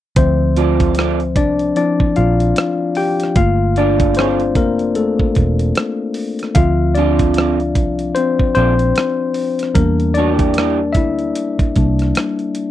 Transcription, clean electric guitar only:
0, 0, Header, 1, 2, 480
1, 0, Start_track
1, 0, Key_signature, -1, "minor"
1, 0, Tempo, 800000
1, 94, Time_signature, 4, 2, 24, 8
1, 7624, End_track
2, 0, Start_track
2, 0, Title_t, "Clean electric guitar"
2, 0, Program_c, 0, 27
2, 340, Note_on_c, 0, 60, 75
2, 342, Note_on_c, 0, 65, 74
2, 346, Note_on_c, 0, 69, 84
2, 351, Note_on_c, 0, 74, 86
2, 562, Note_off_c, 0, 60, 0
2, 563, Note_off_c, 0, 65, 0
2, 565, Note_off_c, 0, 69, 0
2, 567, Note_off_c, 0, 74, 0
2, 587, Note_on_c, 0, 60, 72
2, 587, Note_on_c, 0, 65, 80
2, 591, Note_on_c, 0, 69, 80
2, 597, Note_on_c, 0, 74, 86
2, 708, Note_off_c, 0, 60, 0
2, 708, Note_off_c, 0, 65, 0
2, 710, Note_off_c, 0, 69, 0
2, 713, Note_off_c, 0, 74, 0
2, 2262, Note_on_c, 0, 58, 78
2, 2266, Note_on_c, 0, 65, 81
2, 2270, Note_on_c, 0, 69, 83
2, 2274, Note_on_c, 0, 74, 81
2, 2483, Note_off_c, 0, 58, 0
2, 2485, Note_off_c, 0, 65, 0
2, 2487, Note_off_c, 0, 69, 0
2, 2489, Note_off_c, 0, 74, 0
2, 2508, Note_on_c, 0, 58, 68
2, 2512, Note_on_c, 0, 65, 75
2, 2515, Note_on_c, 0, 69, 79
2, 2516, Note_on_c, 0, 74, 75
2, 2646, Note_off_c, 0, 58, 0
2, 2648, Note_off_c, 0, 65, 0
2, 2649, Note_off_c, 0, 69, 0
2, 2650, Note_off_c, 0, 74, 0
2, 4183, Note_on_c, 0, 60, 81
2, 4183, Note_on_c, 0, 65, 93
2, 4190, Note_on_c, 0, 69, 82
2, 4192, Note_on_c, 0, 74, 83
2, 4403, Note_off_c, 0, 60, 0
2, 4403, Note_off_c, 0, 65, 0
2, 4407, Note_off_c, 0, 69, 0
2, 4408, Note_off_c, 0, 74, 0
2, 4418, Note_on_c, 0, 60, 79
2, 4421, Note_on_c, 0, 65, 76
2, 4423, Note_on_c, 0, 69, 69
2, 4427, Note_on_c, 0, 74, 75
2, 4544, Note_off_c, 0, 60, 0
2, 4545, Note_off_c, 0, 65, 0
2, 4546, Note_off_c, 0, 69, 0
2, 4548, Note_off_c, 0, 74, 0
2, 5138, Note_on_c, 0, 60, 59
2, 5140, Note_on_c, 0, 65, 65
2, 5147, Note_on_c, 0, 69, 62
2, 5150, Note_on_c, 0, 74, 70
2, 5236, Note_off_c, 0, 60, 0
2, 5237, Note_off_c, 0, 65, 0
2, 5240, Note_off_c, 0, 69, 0
2, 5242, Note_off_c, 0, 74, 0
2, 6105, Note_on_c, 0, 57, 80
2, 6110, Note_on_c, 0, 63, 83
2, 6112, Note_on_c, 0, 66, 87
2, 6115, Note_on_c, 0, 73, 95
2, 6195, Note_off_c, 0, 57, 0
2, 6195, Note_on_c, 0, 58, 80
2, 6200, Note_off_c, 0, 63, 0
2, 6200, Note_on_c, 0, 64, 83
2, 6202, Note_off_c, 0, 66, 0
2, 6202, Note_on_c, 0, 67, 87
2, 6205, Note_off_c, 0, 73, 0
2, 6205, Note_on_c, 0, 74, 95
2, 6324, Note_off_c, 0, 58, 0
2, 6327, Note_off_c, 0, 64, 0
2, 6328, Note_off_c, 0, 67, 0
2, 6329, Note_off_c, 0, 74, 0
2, 6343, Note_on_c, 0, 58, 77
2, 6351, Note_on_c, 0, 64, 75
2, 6353, Note_on_c, 0, 67, 82
2, 6357, Note_on_c, 0, 74, 86
2, 6466, Note_off_c, 0, 58, 0
2, 6470, Note_off_c, 0, 64, 0
2, 6471, Note_off_c, 0, 67, 0
2, 6473, Note_off_c, 0, 74, 0
2, 7624, End_track
0, 0, End_of_file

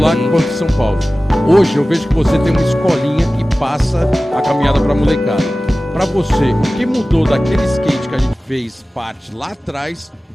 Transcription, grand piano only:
0, 0, Header, 1, 2, 480
1, 0, Start_track
1, 0, Tempo, 625000
1, 1732, Time_signature, 4, 2, 24, 8
1, 6400, End_track
2, 0, Start_track
2, 0, Title_t, "Grand piano"
2, 0, Program_c, 0, 0
2, 0, Control_c, 0, 64, 127
2, 0, Note_on_c, 0, 45, 91
2, 0, Note_on_c, 0, 55, 80
2, 0, Note_on_c, 0, 62, 83
2, 0, Note_on_c, 0, 71, 90
2, 513, Note_off_c, 0, 45, 0
2, 517, Note_off_c, 0, 55, 0
2, 521, Note_off_c, 0, 62, 0
2, 524, Note_off_c, 0, 71, 0
2, 992, Note_on_c, 0, 45, 69
2, 1000, Note_on_c, 0, 55, 67
2, 1007, Note_on_c, 0, 62, 63
2, 1015, Note_on_c, 0, 71, 83
2, 1538, Note_off_c, 0, 45, 0
2, 1542, Note_off_c, 0, 55, 0
2, 1545, Note_off_c, 0, 62, 0
2, 1549, Note_off_c, 0, 71, 0
2, 1727, Note_on_c, 0, 47, 97
2, 1735, Note_on_c, 0, 57, 80
2, 1741, Control_c, 0, 64, 0
2, 1742, Note_on_c, 0, 62, 80
2, 1749, Note_on_c, 0, 73, 97
2, 1875, Control_c, 0, 64, 127
2, 2436, Note_off_c, 0, 47, 0
2, 2439, Note_off_c, 0, 57, 0
2, 2443, Note_off_c, 0, 62, 0
2, 2447, Note_off_c, 0, 73, 0
2, 3078, Note_on_c, 0, 74, 63
2, 3083, Note_on_c, 0, 66, 55
2, 3169, Note_on_c, 0, 76, 67
2, 3170, Note_off_c, 0, 74, 0
2, 3172, Note_off_c, 0, 66, 0
2, 3304, Note_off_c, 0, 76, 0
2, 3312, Note_on_c, 0, 78, 77
2, 3317, Note_on_c, 0, 69, 69
2, 3407, Note_off_c, 0, 78, 0
2, 3409, Note_off_c, 0, 69, 0
2, 3414, Note_on_c, 0, 81, 68
2, 3419, Note_on_c, 0, 73, 59
2, 3547, Note_off_c, 0, 81, 0
2, 3549, Note_off_c, 0, 73, 0
2, 3552, Note_on_c, 0, 83, 67
2, 3556, Note_on_c, 0, 74, 52
2, 3642, Note_on_c, 0, 45, 90
2, 3649, Note_on_c, 0, 55, 82
2, 3656, Note_on_c, 0, 62, 81
2, 3663, Control_c, 0, 64, 0
2, 3664, Note_on_c, 0, 71, 92
2, 3780, Note_off_c, 0, 83, 0
2, 3783, Note_off_c, 0, 74, 0
2, 3802, Control_c, 0, 64, 127
2, 4353, Note_off_c, 0, 45, 0
2, 4357, Note_off_c, 0, 55, 0
2, 4360, Note_off_c, 0, 62, 0
2, 4364, Note_off_c, 0, 71, 0
2, 4833, Note_on_c, 0, 45, 70
2, 4841, Note_on_c, 0, 55, 66
2, 4848, Note_on_c, 0, 62, 62
2, 4856, Note_on_c, 0, 71, 80
2, 5378, Note_off_c, 0, 45, 0
2, 5382, Note_off_c, 0, 55, 0
2, 5385, Note_off_c, 0, 62, 0
2, 5389, Note_off_c, 0, 71, 0
2, 5567, Note_on_c, 0, 47, 99
2, 5574, Note_on_c, 0, 57, 81
2, 5581, Note_on_c, 0, 62, 83
2, 5583, Control_c, 0, 64, 0
2, 5589, Note_on_c, 0, 73, 99
2, 5737, Control_c, 0, 64, 127
2, 6275, Note_off_c, 0, 47, 0
2, 6279, Note_off_c, 0, 57, 0
2, 6283, Note_off_c, 0, 62, 0
2, 6286, Note_off_c, 0, 73, 0
2, 6400, End_track
0, 0, End_of_file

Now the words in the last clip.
lá quanto em São Paulo. Hoje eu vejo que você tem uma escolinha e passa a caminhada pra molecada. Pra você, o que mudou daquele skate que a gente fez parte lá atrás,